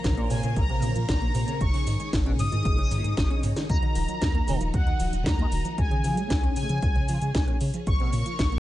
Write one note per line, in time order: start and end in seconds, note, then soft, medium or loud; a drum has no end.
0.00 1.59 A#3 medium
0.00 1.59 A#4 medium
0.00 1.59 C5 medium
0.00 3.65 C#5 medium
0.00 1.59 F5 medium
0.00 0.27 A#5 medium
0.04 0.23 A#1 loud
0.04 kick loud
0.04 snare loud
0.04 closed hi-hat medium
0.04 cabasa soft
0.17 0.24 A#3 loud
0.17 closed hi-hat soft
0.30 0.40 A#2 medium
0.30 0.37 C3 loud
0.30 0.55 G#5 medium
0.30 open hi-hat loud
0.30 cabasa medium
0.43 0.53 A#2 loud
0.43 0.55 C#3 loud
0.43 closed hi-hat medium
0.43 cabasa soft
0.56 0.76 A#1 medium
0.56 1.07 A#5 loud
0.56 kick loud
0.56 closed hi-hat medium
0.56 cabasa soft
0.69 0.81 C3 loud
0.69 closed hi-hat soft
0.82 0.92 A#2 loud
0.82 0.95 C#3 medium
0.82 open hi-hat loud
0.82 cabasa medium
0.95 1.05 A#2 medium
0.95 1.07 F3 medium
0.95 closed hi-hat medium
0.95 cabasa soft
1.09 1.28 A#1 medium
1.09 1.62 A#5 loud
1.09 kick loud
1.09 snare loud
1.09 closed hi-hat medium
1.09 cabasa soft
1.22 1.28 A#3 loud
1.22 closed hi-hat soft
1.35 1.44 A#2 loud
1.35 1.41 C3 loud
1.35 open hi-hat loud
1.35 cabasa medium
1.48 1.59 C#3 loud
1.48 closed hi-hat medium
1.48 cabasa soft
1.61 1.70 G#1 loud
1.61 5.74 D#4 medium
1.61 3.67 G#4 medium
1.61 2.09 C#6 loud
1.61 kick loud
1.61 closed hi-hat medium
1.61 cabasa soft
1.74 1.85 C#3 loud
1.74 open hi-hat medium
1.87 1.97 G#2 loud
1.87 1.99 D#3 medium
1.87 open hi-hat loud
1.87 cabasa medium
2.00 2.11 G#3 medium
2.00 closed hi-hat medium
2.00 cabasa soft
2.13 2.32 G#1 medium
2.13 kick loud
2.13 snare loud
2.13 closed hi-hat medium
2.13 cabasa soft
2.26 2.33 C#4 loud
2.26 closed hi-hat soft
2.39 2.49 G#2 loud
2.39 2.46 C#3 loud
2.39 3.40 D#6 loud
2.39 open hi-hat loud
2.39 cabasa medium
2.52 2.62 G#2 loud
2.52 2.63 D#3 loud
2.52 closed hi-hat medium
2.52 cabasa soft
2.65 2.84 G#1 medium
2.65 kick loud
2.65 closed hi-hat medium
2.65 cabasa soft
2.78 2.89 C#3 loud
2.78 closed hi-hat soft
2.91 3.01 G#2 medium
2.91 3.04 D#3 medium
2.91 open hi-hat loud
2.91 cabasa medium
3.04 3.14 G#2 medium
3.04 3.15 G#3 medium
3.04 closed hi-hat medium
3.04 cabasa soft
3.17 3.27 G#1 medium
3.17 kick loud
3.17 snare loud
3.17 closed hi-hat medium
3.17 cabasa soft
3.30 3.37 C#4 loud
3.30 closed hi-hat soft
3.43 3.53 G#2 loud
3.43 3.50 C#3 loud
3.43 open hi-hat loud
3.43 cabasa medium
3.56 3.68 D#3 loud
3.56 snare medium
3.56 closed hi-hat medium
3.56 cabasa soft
3.69 3.79 D#2 loud
3.69 5.76 F#4 medium
3.69 4.70 A#5 loud
3.69 kick loud
3.69 closed hi-hat medium
3.69 cabasa soft
3.82 3.94 D#3 loud
3.82 closed hi-hat soft
3.95 4.05 D#1 loud
3.95 4.08 F3 medium
3.95 open hi-hat loud
3.95 cabasa medium
4.08 4.20 F#3 medium
4.08 closed hi-hat medium
4.08 cabasa soft
4.22 4.41 D#2 medium
4.22 kick loud
4.22 snare loud
4.22 closed hi-hat medium
4.22 cabasa soft
4.35 4.41 A#3 loud
4.35 closed hi-hat soft
4.48 4.57 D#1 medium
4.48 4.54 D#3 loud
4.48 open hi-hat loud
4.48 cabasa medium
4.61 4.70 D#1 loud
4.61 4.72 F3 loud
4.61 closed hi-hat medium
4.61 cabasa soft
4.74 4.93 D#2 medium
4.74 5.28 F#5 loud
4.74 kick loud
4.74 closed hi-hat medium
4.74 cabasa soft
4.87 4.98 D#3 loud
4.87 closed hi-hat soft
5.00 5.09 D#1 loud
5.00 5.12 F3 medium
5.00 open hi-hat loud
5.00 cabasa medium
5.13 5.22 D#1 medium
5.13 5.24 F#3 medium
5.13 closed hi-hat medium
5.13 cabasa soft
5.26 5.45 D#2 medium
5.26 5.80 A#5 loud
5.26 kick loud
5.26 snare loud
5.26 closed hi-hat medium
5.26 cabasa soft
5.39 5.46 A#3 loud
5.39 closed hi-hat soft
5.52 5.62 D#1 loud
5.52 5.59 D#3 loud
5.52 open hi-hat loud
5.52 cabasa medium
5.65 5.76 F3 loud
5.65 closed hi-hat medium
5.65 cabasa soft
5.78 5.88 C#2 loud
5.78 7.85 C#4 medium
5.78 7.85 G#4 medium
5.78 6.55 G#5 loud
5.78 kick loud
5.78 closed hi-hat medium
5.78 cabasa soft
5.91 6.02 C#3 loud
5.91 closed hi-hat soft
6.04 6.14 C#3 loud
6.04 6.17 F3 medium
6.04 open hi-hat loud
6.04 cabasa medium
6.17 6.29 G#3 medium
6.17 closed hi-hat medium
6.17 cabasa soft
6.30 6.49 C#2 medium
6.30 kick loud
6.30 snare loud
6.30 closed hi-hat medium
6.30 cabasa soft
6.43 6.50 C#4 loud
6.43 closed hi-hat soft
6.56 6.63 C#3 loud
6.56 6.66 C#3 medium
6.56 7.57 G#5 loud
6.56 open hi-hat loud
6.56 cabasa medium
6.69 6.79 C#3 loud
6.69 6.81 F3 loud
6.69 closed hi-hat medium
6.69 cabasa soft
6.82 7.02 C#2 medium
6.82 kick loud
6.82 closed hi-hat medium
6.82 cabasa soft
6.96 7.07 C#3 loud
6.96 closed hi-hat soft
7.08 7.18 C#3 medium
7.08 7.21 F3 medium
7.08 open hi-hat loud
7.08 cabasa medium
7.22 7.31 C#3 medium
7.22 7.33 G#3 medium
7.22 closed hi-hat medium
7.22 cabasa soft
7.35 7.44 C#2 loud
7.35 kick loud
7.35 snare loud
7.35 closed hi-hat medium
7.35 cabasa soft
7.48 7.54 C#4 loud
7.48 closed hi-hat soft
7.61 7.68 C#3 loud
7.61 7.70 C#3 medium
7.61 open hi-hat loud
7.61 cabasa medium
7.74 7.85 F3 loud
7.74 closed hi-hat medium
7.74 cabasa soft
7.87 7.96 A#1 loud
7.87 8.58 A#3 medium
7.87 8.58 A#4 medium
7.87 8.58 C#5 medium
7.87 8.58 F5 medium
7.87 8.58 C#6 loud
7.87 kick loud
7.87 closed hi-hat medium
7.87 cabasa soft
8.00 8.11 C3 loud
8.00 closed hi-hat soft
8.13 8.23 A#2 loud
8.13 8.25 C#3 medium
8.13 open hi-hat loud
8.13 cabasa medium
8.26 8.37 F3 medium
8.26 closed hi-hat medium
8.26 cabasa soft
8.39 8.58 A#1 medium
8.39 kick loud
8.39 snare loud
8.39 closed hi-hat medium
8.39 cabasa soft
8.52 8.58 A#3 loud
8.52 closed hi-hat soft